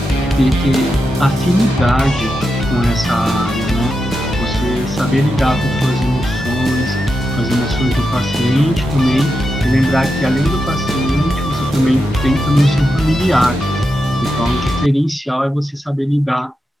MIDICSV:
0, 0, Header, 1, 6, 480
1, 0, Start_track
1, 0, Tempo, 422535
1, 346, Time_signature, 4, 2, 24, 8
1, 16879, End_track
2, 0, Start_track
2, 0, Title_t, "Lead electric guitar"
2, 0, Program_c, 0, 29
2, 2273, Note_on_c, 0, 73, 92
2, 2484, Note_off_c, 0, 73, 0
2, 2488, Note_on_c, 0, 74, 75
2, 2733, Note_on_c, 0, 76, 84
2, 2749, Note_off_c, 0, 74, 0
2, 2957, Note_off_c, 0, 76, 0
2, 2962, Note_on_c, 0, 78, 80
2, 3210, Note_off_c, 0, 78, 0
2, 3215, Note_on_c, 0, 76, 88
2, 3460, Note_on_c, 0, 74, 79
2, 3473, Note_off_c, 0, 76, 0
2, 3915, Note_off_c, 0, 74, 0
2, 3936, Note_on_c, 0, 73, 74
2, 4185, Note_on_c, 0, 69, 85
2, 4194, Note_off_c, 0, 73, 0
2, 4437, Note_on_c, 0, 71, 77
2, 4439, Note_off_c, 0, 69, 0
2, 4920, Note_on_c, 0, 69, 70
2, 4933, Note_off_c, 0, 71, 0
2, 5367, Note_off_c, 0, 69, 0
2, 6114, Note_on_c, 0, 69, 98
2, 7092, Note_on_c, 0, 81, 98
2, 7108, Note_off_c, 0, 69, 0
2, 8040, Note_off_c, 0, 81, 0
2, 8045, Note_on_c, 0, 78, 95
2, 8766, Note_off_c, 0, 78, 0
2, 8780, Note_on_c, 0, 78, 77
2, 9018, Note_off_c, 0, 78, 0
2, 9030, Note_on_c, 0, 74, 78
2, 9263, Note_off_c, 0, 74, 0
2, 9277, Note_on_c, 0, 71, 62
2, 9707, Note_off_c, 0, 71, 0
2, 10214, Note_on_c, 0, 74, 70
2, 10454, Note_off_c, 0, 74, 0
2, 10470, Note_on_c, 0, 78, 74
2, 10702, Note_off_c, 0, 78, 0
2, 10717, Note_on_c, 0, 78, 87
2, 10943, Note_off_c, 0, 78, 0
2, 10947, Note_on_c, 0, 81, 93
2, 11170, Note_off_c, 0, 81, 0
2, 11184, Note_on_c, 0, 81, 92
2, 11658, Note_off_c, 0, 81, 0
2, 11663, Note_on_c, 0, 78, 80
2, 11872, Note_on_c, 0, 74, 78
2, 11898, Note_off_c, 0, 78, 0
2, 13268, Note_off_c, 0, 74, 0
2, 13816, Note_on_c, 0, 73, 90
2, 14042, Note_off_c, 0, 73, 0
2, 14047, Note_on_c, 0, 74, 83
2, 14287, Note_off_c, 0, 74, 0
2, 14300, Note_on_c, 0, 76, 88
2, 14532, Note_on_c, 0, 78, 87
2, 14533, Note_off_c, 0, 76, 0
2, 14766, Note_on_c, 0, 76, 97
2, 14769, Note_off_c, 0, 78, 0
2, 15204, Note_off_c, 0, 76, 0
2, 15463, Note_on_c, 0, 74, 73
2, 16879, Note_off_c, 0, 74, 0
2, 16879, End_track
3, 0, Start_track
3, 0, Title_t, "Tonewheel organ"
3, 0, Program_c, 1, 16
3, 0, Note_on_c, 1, 67, 74
3, 0, Note_on_c, 1, 74, 68
3, 0, Note_on_c, 1, 79, 70
3, 2223, Note_off_c, 1, 67, 0
3, 2229, Note_off_c, 1, 74, 0
3, 2229, Note_off_c, 1, 79, 0
3, 16879, End_track
4, 0, Start_track
4, 0, Title_t, "Overdriven electric guitar"
4, 0, Program_c, 2, 29
4, 123, Note_on_c, 2, 49, 92
4, 588, Note_off_c, 2, 49, 0
4, 599, Note_on_c, 2, 53, 89
4, 826, Note_off_c, 2, 53, 0
4, 836, Note_on_c, 2, 43, 100
4, 1071, Note_off_c, 2, 43, 0
4, 1071, Note_on_c, 2, 48, 100
4, 2025, Note_off_c, 2, 48, 0
4, 2032, Note_on_c, 2, 46, 100
4, 2265, Note_off_c, 2, 46, 0
4, 2271, Note_on_c, 2, 38, 91
4, 2745, Note_off_c, 2, 38, 0
4, 2753, Note_on_c, 2, 48, 87
4, 3221, Note_off_c, 2, 48, 0
4, 3226, Note_on_c, 2, 45, 91
4, 3454, Note_off_c, 2, 45, 0
4, 3458, Note_on_c, 2, 41, 88
4, 3941, Note_off_c, 2, 41, 0
4, 3954, Note_on_c, 2, 43, 91
4, 4189, Note_off_c, 2, 43, 0
4, 4194, Note_on_c, 2, 48, 85
4, 4661, Note_off_c, 2, 48, 0
4, 4666, Note_on_c, 2, 38, 97
4, 5146, Note_off_c, 2, 38, 0
4, 5157, Note_on_c, 2, 45, 90
4, 5392, Note_off_c, 2, 45, 0
4, 5411, Note_on_c, 2, 43, 92
4, 5872, Note_off_c, 2, 43, 0
4, 5877, Note_on_c, 2, 45, 95
4, 6103, Note_off_c, 2, 45, 0
4, 6108, Note_on_c, 2, 38, 93
4, 6586, Note_off_c, 2, 38, 0
4, 6591, Note_on_c, 2, 48, 95
4, 7069, Note_off_c, 2, 48, 0
4, 7073, Note_on_c, 2, 45, 89
4, 7302, Note_off_c, 2, 45, 0
4, 7302, Note_on_c, 2, 41, 96
4, 7785, Note_off_c, 2, 41, 0
4, 7799, Note_on_c, 2, 43, 99
4, 8032, Note_off_c, 2, 43, 0
4, 8037, Note_on_c, 2, 48, 88
4, 8506, Note_off_c, 2, 48, 0
4, 8510, Note_on_c, 2, 38, 85
4, 8989, Note_off_c, 2, 38, 0
4, 9002, Note_on_c, 2, 45, 90
4, 9234, Note_off_c, 2, 45, 0
4, 9239, Note_on_c, 2, 43, 95
4, 9710, Note_off_c, 2, 43, 0
4, 9715, Note_on_c, 2, 45, 92
4, 9950, Note_off_c, 2, 45, 0
4, 9954, Note_on_c, 2, 38, 92
4, 10429, Note_off_c, 2, 38, 0
4, 10434, Note_on_c, 2, 48, 92
4, 10910, Note_off_c, 2, 48, 0
4, 10915, Note_on_c, 2, 45, 91
4, 11150, Note_off_c, 2, 45, 0
4, 11157, Note_on_c, 2, 41, 97
4, 11631, Note_off_c, 2, 41, 0
4, 11637, Note_on_c, 2, 43, 92
4, 11871, Note_off_c, 2, 43, 0
4, 11878, Note_on_c, 2, 48, 92
4, 12347, Note_off_c, 2, 48, 0
4, 12351, Note_on_c, 2, 38, 98
4, 12587, Note_off_c, 2, 38, 0
4, 12598, Note_on_c, 2, 41, 90
4, 13061, Note_off_c, 2, 41, 0
4, 13065, Note_on_c, 2, 38, 97
4, 13543, Note_off_c, 2, 38, 0
4, 13557, Note_on_c, 2, 44, 104
4, 13780, Note_off_c, 2, 44, 0
4, 13784, Note_on_c, 2, 38, 93
4, 14261, Note_off_c, 2, 38, 0
4, 14272, Note_on_c, 2, 48, 101
4, 14740, Note_off_c, 2, 48, 0
4, 14744, Note_on_c, 2, 45, 99
4, 14980, Note_off_c, 2, 45, 0
4, 14986, Note_on_c, 2, 41, 92
4, 15460, Note_off_c, 2, 41, 0
4, 15465, Note_on_c, 2, 43, 86
4, 15692, Note_off_c, 2, 43, 0
4, 15697, Note_on_c, 2, 48, 91
4, 16173, Note_off_c, 2, 48, 0
4, 16182, Note_on_c, 2, 38, 96
4, 16414, Note_off_c, 2, 38, 0
4, 16414, Note_on_c, 2, 41, 91
4, 16879, Note_off_c, 2, 41, 0
4, 16879, End_track
5, 0, Start_track
5, 0, Title_t, "Fingered electric bass"
5, 0, Program_c, 3, 33
5, 113, Note_on_c, 3, 37, 80
5, 557, Note_off_c, 3, 37, 0
5, 592, Note_on_c, 3, 41, 83
5, 813, Note_off_c, 3, 41, 0
5, 827, Note_on_c, 3, 31, 88
5, 1051, Note_off_c, 3, 31, 0
5, 1069, Note_on_c, 3, 36, 84
5, 1986, Note_off_c, 3, 36, 0
5, 2031, Note_on_c, 3, 34, 85
5, 2255, Note_off_c, 3, 34, 0
5, 2262, Note_on_c, 3, 26, 85
5, 2714, Note_off_c, 3, 26, 0
5, 2746, Note_on_c, 3, 36, 78
5, 3197, Note_off_c, 3, 36, 0
5, 3225, Note_on_c, 3, 33, 82
5, 3453, Note_off_c, 3, 33, 0
5, 3474, Note_on_c, 3, 29, 73
5, 3922, Note_off_c, 3, 29, 0
5, 3949, Note_on_c, 3, 31, 73
5, 4177, Note_off_c, 3, 31, 0
5, 4191, Note_on_c, 3, 36, 92
5, 4641, Note_off_c, 3, 36, 0
5, 4664, Note_on_c, 3, 26, 78
5, 5118, Note_off_c, 3, 26, 0
5, 5162, Note_on_c, 3, 33, 82
5, 5385, Note_off_c, 3, 33, 0
5, 5397, Note_on_c, 3, 31, 75
5, 5846, Note_off_c, 3, 31, 0
5, 5880, Note_on_c, 3, 33, 74
5, 6104, Note_off_c, 3, 33, 0
5, 6120, Note_on_c, 3, 26, 94
5, 6568, Note_off_c, 3, 26, 0
5, 6584, Note_on_c, 3, 36, 80
5, 7039, Note_off_c, 3, 36, 0
5, 7072, Note_on_c, 3, 33, 87
5, 7300, Note_off_c, 3, 33, 0
5, 7316, Note_on_c, 3, 29, 72
5, 7765, Note_off_c, 3, 29, 0
5, 7801, Note_on_c, 3, 31, 71
5, 8025, Note_off_c, 3, 31, 0
5, 8042, Note_on_c, 3, 36, 94
5, 8489, Note_off_c, 3, 36, 0
5, 8529, Note_on_c, 3, 26, 78
5, 8972, Note_off_c, 3, 26, 0
5, 8996, Note_on_c, 3, 33, 77
5, 9222, Note_off_c, 3, 33, 0
5, 9246, Note_on_c, 3, 31, 75
5, 9690, Note_off_c, 3, 31, 0
5, 9732, Note_on_c, 3, 33, 71
5, 9950, Note_off_c, 3, 33, 0
5, 9957, Note_on_c, 3, 26, 84
5, 10405, Note_off_c, 3, 26, 0
5, 10447, Note_on_c, 3, 36, 83
5, 10890, Note_off_c, 3, 36, 0
5, 10916, Note_on_c, 3, 33, 85
5, 11141, Note_off_c, 3, 33, 0
5, 11158, Note_on_c, 3, 29, 74
5, 11605, Note_off_c, 3, 29, 0
5, 11633, Note_on_c, 3, 31, 76
5, 11859, Note_off_c, 3, 31, 0
5, 11875, Note_on_c, 3, 36, 88
5, 12323, Note_off_c, 3, 36, 0
5, 12356, Note_on_c, 3, 26, 73
5, 12580, Note_off_c, 3, 26, 0
5, 12601, Note_on_c, 3, 29, 81
5, 13045, Note_off_c, 3, 29, 0
5, 13073, Note_on_c, 3, 26, 73
5, 13520, Note_off_c, 3, 26, 0
5, 13560, Note_on_c, 3, 32, 72
5, 13781, Note_off_c, 3, 32, 0
5, 13800, Note_on_c, 3, 26, 86
5, 14243, Note_off_c, 3, 26, 0
5, 14280, Note_on_c, 3, 36, 88
5, 14722, Note_off_c, 3, 36, 0
5, 14750, Note_on_c, 3, 33, 79
5, 14974, Note_off_c, 3, 33, 0
5, 14985, Note_on_c, 3, 29, 78
5, 15433, Note_off_c, 3, 29, 0
5, 15464, Note_on_c, 3, 31, 71
5, 15689, Note_off_c, 3, 31, 0
5, 15709, Note_on_c, 3, 36, 86
5, 16153, Note_off_c, 3, 36, 0
5, 16168, Note_on_c, 3, 26, 79
5, 16398, Note_off_c, 3, 26, 0
5, 16425, Note_on_c, 3, 29, 78
5, 16868, Note_off_c, 3, 29, 0
5, 16879, End_track
6, 0, Start_track
6, 0, Title_t, "Drums"
6, 14, Note_on_c, 9, 38, 32
6, 112, Note_on_c, 9, 36, 100
6, 124, Note_on_c, 9, 46, 51
6, 128, Note_off_c, 9, 38, 0
6, 226, Note_off_c, 9, 36, 0
6, 237, Note_off_c, 9, 46, 0
6, 353, Note_on_c, 9, 36, 109
6, 363, Note_on_c, 9, 46, 73
6, 466, Note_off_c, 9, 36, 0
6, 477, Note_off_c, 9, 46, 0
6, 591, Note_on_c, 9, 36, 99
6, 602, Note_on_c, 9, 46, 53
6, 705, Note_off_c, 9, 36, 0
6, 715, Note_off_c, 9, 46, 0
6, 831, Note_on_c, 9, 46, 81
6, 844, Note_on_c, 9, 38, 102
6, 945, Note_off_c, 9, 46, 0
6, 957, Note_off_c, 9, 38, 0
6, 1068, Note_on_c, 9, 36, 102
6, 1070, Note_on_c, 9, 46, 53
6, 1182, Note_off_c, 9, 36, 0
6, 1184, Note_off_c, 9, 46, 0
6, 1305, Note_on_c, 9, 46, 71
6, 1419, Note_off_c, 9, 46, 0
6, 1549, Note_on_c, 9, 46, 59
6, 1663, Note_off_c, 9, 46, 0
6, 1680, Note_on_c, 9, 38, 30
6, 1794, Note_off_c, 9, 38, 0
6, 1800, Note_on_c, 9, 38, 59
6, 1914, Note_off_c, 9, 38, 0
6, 2019, Note_on_c, 9, 45, 71
6, 2132, Note_off_c, 9, 45, 0
6, 2145, Note_on_c, 9, 36, 81
6, 2258, Note_off_c, 9, 36, 0
6, 2261, Note_on_c, 9, 49, 83
6, 2266, Note_on_c, 9, 36, 93
6, 2375, Note_off_c, 9, 49, 0
6, 2379, Note_off_c, 9, 36, 0
6, 2504, Note_on_c, 9, 46, 37
6, 2617, Note_off_c, 9, 46, 0
6, 2743, Note_on_c, 9, 46, 58
6, 2755, Note_on_c, 9, 38, 89
6, 2856, Note_off_c, 9, 46, 0
6, 2869, Note_off_c, 9, 38, 0
6, 2987, Note_on_c, 9, 36, 73
6, 2990, Note_on_c, 9, 46, 41
6, 3100, Note_off_c, 9, 36, 0
6, 3104, Note_off_c, 9, 46, 0
6, 3224, Note_on_c, 9, 46, 63
6, 3226, Note_on_c, 9, 36, 78
6, 3338, Note_off_c, 9, 46, 0
6, 3340, Note_off_c, 9, 36, 0
6, 3456, Note_on_c, 9, 46, 55
6, 3570, Note_off_c, 9, 46, 0
6, 3703, Note_on_c, 9, 46, 63
6, 3716, Note_on_c, 9, 38, 90
6, 3817, Note_off_c, 9, 46, 0
6, 3829, Note_off_c, 9, 38, 0
6, 3962, Note_on_c, 9, 46, 44
6, 4076, Note_off_c, 9, 46, 0
6, 4090, Note_on_c, 9, 38, 28
6, 4194, Note_on_c, 9, 46, 64
6, 4196, Note_on_c, 9, 36, 92
6, 4204, Note_off_c, 9, 38, 0
6, 4307, Note_off_c, 9, 46, 0
6, 4309, Note_off_c, 9, 36, 0
6, 4331, Note_on_c, 9, 38, 33
6, 4442, Note_on_c, 9, 46, 39
6, 4444, Note_off_c, 9, 38, 0
6, 4555, Note_off_c, 9, 46, 0
6, 4671, Note_on_c, 9, 46, 59
6, 4684, Note_on_c, 9, 38, 93
6, 4785, Note_off_c, 9, 46, 0
6, 4797, Note_off_c, 9, 38, 0
6, 4921, Note_on_c, 9, 36, 72
6, 4921, Note_on_c, 9, 46, 39
6, 5034, Note_off_c, 9, 36, 0
6, 5035, Note_off_c, 9, 46, 0
6, 5163, Note_on_c, 9, 36, 76
6, 5175, Note_on_c, 9, 46, 58
6, 5277, Note_off_c, 9, 36, 0
6, 5289, Note_off_c, 9, 46, 0
6, 5413, Note_on_c, 9, 46, 47
6, 5527, Note_off_c, 9, 46, 0
6, 5640, Note_on_c, 9, 46, 58
6, 5652, Note_on_c, 9, 38, 93
6, 5753, Note_off_c, 9, 46, 0
6, 5766, Note_off_c, 9, 38, 0
6, 5880, Note_on_c, 9, 46, 38
6, 5994, Note_off_c, 9, 46, 0
6, 6122, Note_on_c, 9, 36, 105
6, 6133, Note_on_c, 9, 46, 53
6, 6236, Note_off_c, 9, 36, 0
6, 6247, Note_off_c, 9, 46, 0
6, 6374, Note_on_c, 9, 46, 39
6, 6487, Note_off_c, 9, 46, 0
6, 6597, Note_on_c, 9, 46, 61
6, 6610, Note_on_c, 9, 38, 95
6, 6711, Note_off_c, 9, 46, 0
6, 6723, Note_off_c, 9, 38, 0
6, 6840, Note_on_c, 9, 36, 80
6, 6848, Note_on_c, 9, 46, 41
6, 6954, Note_off_c, 9, 36, 0
6, 6962, Note_off_c, 9, 46, 0
6, 7078, Note_on_c, 9, 36, 69
6, 7078, Note_on_c, 9, 46, 67
6, 7191, Note_off_c, 9, 36, 0
6, 7192, Note_off_c, 9, 46, 0
6, 7326, Note_on_c, 9, 46, 55
6, 7439, Note_off_c, 9, 46, 0
6, 7559, Note_on_c, 9, 46, 60
6, 7571, Note_on_c, 9, 38, 95
6, 7672, Note_off_c, 9, 46, 0
6, 7685, Note_off_c, 9, 38, 0
6, 7810, Note_on_c, 9, 46, 41
6, 7924, Note_off_c, 9, 46, 0
6, 8043, Note_on_c, 9, 36, 102
6, 8048, Note_on_c, 9, 46, 62
6, 8156, Note_off_c, 9, 36, 0
6, 8162, Note_off_c, 9, 46, 0
6, 8177, Note_on_c, 9, 38, 30
6, 8282, Note_on_c, 9, 46, 42
6, 8291, Note_off_c, 9, 38, 0
6, 8396, Note_off_c, 9, 46, 0
6, 8525, Note_on_c, 9, 46, 60
6, 8538, Note_on_c, 9, 38, 89
6, 8639, Note_off_c, 9, 46, 0
6, 8651, Note_off_c, 9, 38, 0
6, 8751, Note_on_c, 9, 46, 44
6, 8759, Note_on_c, 9, 36, 73
6, 8865, Note_off_c, 9, 46, 0
6, 8873, Note_off_c, 9, 36, 0
6, 8989, Note_on_c, 9, 46, 63
6, 8997, Note_on_c, 9, 36, 69
6, 9102, Note_off_c, 9, 46, 0
6, 9111, Note_off_c, 9, 36, 0
6, 9234, Note_on_c, 9, 46, 48
6, 9347, Note_off_c, 9, 46, 0
6, 9467, Note_on_c, 9, 46, 56
6, 9479, Note_on_c, 9, 38, 96
6, 9580, Note_off_c, 9, 46, 0
6, 9593, Note_off_c, 9, 38, 0
6, 9721, Note_on_c, 9, 46, 40
6, 9834, Note_off_c, 9, 46, 0
6, 9953, Note_on_c, 9, 46, 52
6, 9960, Note_on_c, 9, 36, 87
6, 10067, Note_off_c, 9, 46, 0
6, 10074, Note_off_c, 9, 36, 0
6, 10100, Note_on_c, 9, 38, 33
6, 10202, Note_on_c, 9, 46, 42
6, 10214, Note_off_c, 9, 38, 0
6, 10316, Note_off_c, 9, 46, 0
6, 10431, Note_on_c, 9, 46, 59
6, 10443, Note_on_c, 9, 38, 94
6, 10544, Note_off_c, 9, 46, 0
6, 10557, Note_off_c, 9, 38, 0
6, 10677, Note_on_c, 9, 46, 43
6, 10681, Note_on_c, 9, 36, 69
6, 10790, Note_off_c, 9, 46, 0
6, 10795, Note_off_c, 9, 36, 0
6, 10913, Note_on_c, 9, 46, 55
6, 10918, Note_on_c, 9, 36, 77
6, 11027, Note_off_c, 9, 46, 0
6, 11032, Note_off_c, 9, 36, 0
6, 11163, Note_on_c, 9, 46, 53
6, 11277, Note_off_c, 9, 46, 0
6, 11395, Note_on_c, 9, 46, 58
6, 11408, Note_on_c, 9, 38, 96
6, 11509, Note_off_c, 9, 46, 0
6, 11522, Note_off_c, 9, 38, 0
6, 11635, Note_on_c, 9, 46, 41
6, 11749, Note_off_c, 9, 46, 0
6, 11768, Note_on_c, 9, 38, 30
6, 11879, Note_on_c, 9, 36, 96
6, 11879, Note_on_c, 9, 46, 69
6, 11881, Note_off_c, 9, 38, 0
6, 11993, Note_off_c, 9, 36, 0
6, 11993, Note_off_c, 9, 46, 0
6, 12117, Note_on_c, 9, 46, 45
6, 12230, Note_off_c, 9, 46, 0
6, 12358, Note_on_c, 9, 46, 61
6, 12371, Note_on_c, 9, 38, 103
6, 12472, Note_off_c, 9, 46, 0
6, 12484, Note_off_c, 9, 38, 0
6, 12600, Note_on_c, 9, 36, 79
6, 12602, Note_on_c, 9, 46, 47
6, 12713, Note_off_c, 9, 36, 0
6, 12716, Note_off_c, 9, 46, 0
6, 12843, Note_on_c, 9, 36, 75
6, 12844, Note_on_c, 9, 46, 65
6, 12956, Note_off_c, 9, 36, 0
6, 12958, Note_off_c, 9, 46, 0
6, 13093, Note_on_c, 9, 46, 53
6, 13207, Note_off_c, 9, 46, 0
6, 13318, Note_on_c, 9, 46, 61
6, 13331, Note_on_c, 9, 38, 92
6, 13432, Note_off_c, 9, 46, 0
6, 13444, Note_off_c, 9, 38, 0
6, 13564, Note_on_c, 9, 46, 41
6, 13678, Note_off_c, 9, 46, 0
6, 13796, Note_on_c, 9, 46, 58
6, 13799, Note_on_c, 9, 36, 99
6, 13910, Note_off_c, 9, 46, 0
6, 13913, Note_off_c, 9, 36, 0
6, 14052, Note_on_c, 9, 46, 40
6, 14166, Note_off_c, 9, 46, 0
6, 14276, Note_on_c, 9, 46, 56
6, 14288, Note_on_c, 9, 38, 97
6, 14389, Note_off_c, 9, 46, 0
6, 14402, Note_off_c, 9, 38, 0
6, 14516, Note_on_c, 9, 36, 79
6, 14519, Note_on_c, 9, 46, 40
6, 14629, Note_off_c, 9, 36, 0
6, 14633, Note_off_c, 9, 46, 0
6, 14753, Note_on_c, 9, 36, 78
6, 14753, Note_on_c, 9, 46, 65
6, 14866, Note_off_c, 9, 36, 0
6, 14867, Note_off_c, 9, 46, 0
6, 14996, Note_on_c, 9, 46, 52
6, 15109, Note_off_c, 9, 46, 0
6, 15235, Note_on_c, 9, 46, 53
6, 15248, Note_on_c, 9, 38, 98
6, 15349, Note_off_c, 9, 46, 0
6, 15362, Note_off_c, 9, 38, 0
6, 15479, Note_on_c, 9, 46, 41
6, 15592, Note_off_c, 9, 46, 0
6, 15710, Note_on_c, 9, 36, 99
6, 15717, Note_on_c, 9, 46, 66
6, 15824, Note_off_c, 9, 36, 0
6, 15831, Note_off_c, 9, 46, 0
6, 15950, Note_on_c, 9, 46, 45
6, 16063, Note_off_c, 9, 46, 0
6, 16182, Note_on_c, 9, 46, 59
6, 16195, Note_on_c, 9, 38, 91
6, 16296, Note_off_c, 9, 46, 0
6, 16308, Note_off_c, 9, 38, 0
6, 16426, Note_on_c, 9, 36, 70
6, 16433, Note_on_c, 9, 46, 48
6, 16539, Note_off_c, 9, 36, 0
6, 16547, Note_off_c, 9, 46, 0
6, 16661, Note_on_c, 9, 36, 77
6, 16666, Note_on_c, 9, 38, 57
6, 16775, Note_off_c, 9, 36, 0
6, 16780, Note_off_c, 9, 38, 0
6, 16879, End_track
0, 0, End_of_file